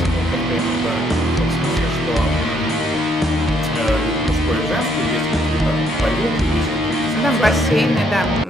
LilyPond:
<<
  \new Staff \with { instrumentName = "Distorted electric guitar" } { \time 4/4 \key dis \phrygian \tempo 4 = 114 <e, b, e>8 <b, e>8 <e, b, e>8 <b, e>4 <b, e>8 <e, b, e>4 | <dis ais dis'>8 <ais dis'>8 <dis ais dis'>8 <ais dis'>4 <ais dis'>8 <dis ais dis'>4 | <dis ais dis'>8 <ais dis'>8 <dis ais dis'>8 <ais dis'>4 <ais dis'>8 <dis ais dis'>4 | <dis ais dis'>8 <ais dis'>8 <dis ais dis'>8 <ais dis'>4 <ais dis'>8 <dis ais dis'>4 | }
  \new Staff \with { instrumentName = "Fingered electric bass" } { \clef bass \time 4/4 \key dis \phrygian e,8 r4. e,8 e8 r4 | dis,8 r4. dis,8 dis8 r4 | dis,8 r4. dis,8 dis8 r4 | dis,8 r4. dis,8 dis8 r4 | }
  \new DrumStaff \with { instrumentName = "Drums" } \drummode { \time 4/4 <hho bd>4 hho4 <hho sn>8 bd8 hho16 bd8. | <hho bd>4 hho4 <hho sn>8 bd8 hho16 bd8. | <hho bd>4 hho4 <hho sn>8 bd8 hho16 bd8. | <hho bd>4 hho4 sn8 tommh16 tommh16 toml8 tomfh16 tomfh16 | }
>>